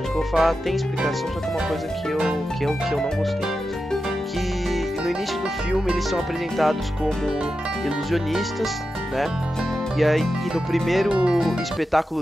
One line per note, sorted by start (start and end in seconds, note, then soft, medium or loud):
0.04 0.51 G1 medium
0.04 0.64 G2 medium
0.04 0.21 C5 loud
0.21 0.35 A#4 medium
0.35 0.52 E3 medium
0.35 0.44 G3 medium
0.35 0.52 G3 medium
0.35 0.45 C4 medium
0.35 0.44 C4 medium
0.35 0.53 C4 medium
0.35 0.46 E4 medium
0.35 0.44 E4 medium
0.35 0.51 E4 loud
0.35 0.52 A4 medium
0.35 0.46 C5 medium
0.35 0.46 G5 medium
0.52 0.67 C4 medium
0.52 0.66 E4 medium
0.52 0.66 G#4 medium
0.66 1.13 C2 medium
0.66 1.25 C3 medium
0.66 0.82 G4 medium
0.82 0.96 G#4 medium
0.96 1.13 E3 medium
0.96 1.14 G3 medium
0.96 1.05 G3 medium
0.96 1.07 C4 loud
0.96 1.14 C4 medium
0.96 1.05 C4 medium
0.96 1.07 E4 loud
0.96 1.12 E4 medium
0.96 1.05 E4 medium
0.96 1.12 A4 medium
0.96 1.07 C5 loud
0.96 1.07 G5 loud
1.13 1.28 C4 soft
1.13 1.27 E4 medium
1.13 1.27 A#4 medium
1.27 1.54 D2 medium
1.27 1.86 G2 medium
1.27 1.42 C5 medium
1.43 1.57 E5 loud
1.57 1.85 E2 medium
1.57 1.75 E3 medium
1.57 1.75 G3 medium
1.57 1.66 G3 medium
1.57 1.68 C4 medium
1.57 1.75 C4 medium
1.57 1.67 C4 medium
1.57 1.68 E4 medium
1.57 1.74 E4 loud
1.57 1.67 E4 medium
1.57 1.69 C5 medium
1.57 1.74 D5 medium
1.57 1.69 G5 loud
1.74 1.90 C4 soft
1.74 1.89 E4 medium
1.74 1.88 F5 loud
1.88 2.35 F2 loud
1.88 2.48 F2 medium
1.88 2.05 E5 medium
2.05 2.14 A4 loud
2.19 2.49 F3 medium
2.19 2.49 A3 loud
2.19 2.27 A3 medium
2.19 2.29 C4 medium
2.19 2.49 C4 medium
2.19 2.28 C4 medium
2.19 2.30 F4 medium
2.19 2.50 F4 loud
2.19 2.28 F4 medium
2.19 2.30 C5 loud
2.19 2.30 A5 loud
2.50 2.96 C2 medium
2.50 2.80 E2 medium
2.50 2.67 A5 medium
2.67 2.81 G5 loud
2.80 3.10 F2 medium
2.80 2.89 A3 medium
2.80 2.90 C4 medium
2.80 2.89 C4 medium
2.80 2.91 F4 loud
2.80 2.89 F4 medium
2.80 2.91 C5 loud
2.80 2.97 F5 medium
2.80 2.91 A5 medium
2.97 3.11 E5 medium
3.11 3.70 G2 medium
3.11 3.58 G2 medium
3.11 3.28 D5 medium
3.28 3.42 A#4 loud
3.41 3.71 G3 medium
3.41 3.50 G3 medium
3.41 3.52 A#3 medium
3.41 3.72 A#3 medium
3.41 3.72 D4 medium
3.41 3.45 D4 medium
3.41 3.52 G4 loud
3.41 3.72 G4 loud
3.41 3.59 C5 medium
3.41 3.52 D5 medium
3.41 3.53 G5 loud
3.59 3.72 B4 medium
3.73 4.19 D2 medium
3.73 4.32 D3 medium
3.73 3.89 A#4 medium
3.90 3.99 G4 loud
4.03 4.33 G3 medium
4.03 4.12 G3 medium
4.03 4.14 A#3 medium
4.03 4.33 A#3 medium
4.03 4.34 D4 medium
4.03 4.07 D4 medium
4.03 4.14 G4 medium
4.03 4.34 G4 loud
4.03 4.14 D5 medium
4.03 4.14 G5 medium
4.34 4.81 G1 medium
4.34 4.93 G2 medium
4.34 4.64 G4 medium
4.52 4.82 D4 medium
4.65 4.81 G3 medium
4.65 4.82 A#3 medium
4.65 4.82 D4 loud
4.65 5.15 G4 medium
4.65 4.81 G4 medium
4.82 5.75 D4 medium
4.82 4.96 D4 soft
4.82 4.96 G4 medium
4.96 5.42 D2 medium
4.96 5.55 D3 medium
4.96 5.14 A#4 medium
5.15 5.28 G4 medium
5.27 5.56 G3 medium
5.27 5.57 A#3 medium
5.27 5.57 D4 medium
5.27 5.43 F4 medium
5.27 5.57 G4 medium
5.45 5.59 G4 medium
5.57 6.04 G1 medium
5.57 6.16 G2 medium
5.57 5.74 A#4 loud
5.75 6.48 D4 medium
5.89 6.04 G3 medium
5.89 6.05 A#3 medium
5.89 6.05 D4 medium
5.89 6.04 G4 loud
5.89 6.05 C5 loud
6.05 6.19 D4 soft
6.05 6.18 G4 medium
6.05 6.34 A#4 medium
6.18 6.65 D2 medium
6.18 6.78 D3 medium
6.18 6.65 G3 medium
6.35 7.44 G4 medium
6.49 6.79 G3 medium
6.49 6.79 A#3 medium
6.49 6.97 D4 medium
6.49 6.80 D4 medium
6.49 6.80 G4 loud
6.66 7.40 G3 medium
6.79 7.26 G1 medium
6.79 7.40 G2 medium
6.79 7.10 D3 medium
6.97 7.27 D4 medium
7.11 7.55 D3 medium
7.11 7.27 G3 medium
7.11 7.27 A#3 loud
7.11 7.28 D4 loud
7.11 7.27 G4 loud
7.28 7.69 D4 medium
7.28 7.42 D4 soft
7.28 7.41 G4 medium
7.41 7.87 D2 medium
7.41 8.01 D3 medium
7.41 7.63 F4 medium
7.59 7.64 G4 medium
7.65 7.87 G4 loud
7.72 7.89 G3 medium
7.72 7.89 A#3 medium
7.72 8.02 D4 medium
7.72 7.89 D4 medium
7.72 7.88 G4 medium
7.89 8.03 D4 soft
7.89 8.02 G4 medium
7.89 8.03 A#4 loud
8.02 8.49 G1 medium
8.02 8.62 G2 medium
8.02 8.47 D4 medium
8.19 8.61 G3 medium
8.33 8.63 G3 medium
8.33 8.63 A#3 medium
8.33 8.63 D4 loud
8.33 8.63 G4 loud
8.33 8.66 A#4 loud
8.51 8.63 G4 medium
8.64 8.90 A1 medium
8.64 9.23 D3 medium
8.64 8.93 G4 medium
8.81 9.10 D4 medium
8.95 9.21 G1 medium
8.95 9.24 G3 medium
8.95 9.24 A#3 medium
8.95 9.25 D4 medium
8.95 9.25 G4 medium
8.95 9.11 A#4 medium
9.12 9.25 D4 medium
9.25 9.71 F1 medium
9.25 9.84 F2 medium
9.25 10.38 A3 medium
9.42 9.72 C4 medium
9.56 9.85 F3 medium
9.56 9.85 A3 medium
9.56 9.86 C4 loud
9.56 9.86 F4 medium
9.56 9.89 C5 medium
9.73 10.03 C4 medium
9.86 10.33 C2 medium
9.86 10.45 C3 medium
9.91 10.20 D5 medium
10.04 10.46 C4 medium
10.17 10.47 F3 medium
10.17 10.47 A3 medium
10.17 10.47 C4 loud
10.17 10.47 F4 medium
10.17 10.51 C5 medium
10.35 10.76 G4 medium
10.48 10.94 F1 medium
10.48 11.07 F2 medium
10.48 11.13 A4 loud
10.65 10.94 F4 medium
10.79 11.23 F3 medium
10.79 11.09 F3 medium
10.79 11.09 A3 medium
10.79 11.09 C4 loud
10.79 11.09 F4 loud
10.96 11.10 F4 medium
11.09 11.56 C2 medium
11.09 11.69 C3 medium
11.09 11.39 F4 medium
11.27 11.68 G4 medium
11.40 11.57 F3 medium
11.40 11.57 A3 medium
11.40 11.57 C4 medium
11.40 11.57 F4 medium
11.40 11.56 F4 loud
11.58 11.72 C4 soft
11.58 11.70 F5 loud
11.71 11.77 G1 loud
11.71 11.77 G2 medium
11.71 11.77 D5 loud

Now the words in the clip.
isso que eu vou falar tem explicação, só que é uma coisa que eu, que eu, que eu não gostei. Que no início do filme eles são apresentados como ilusionistas, né? E, aí, e no primeiro espetáculo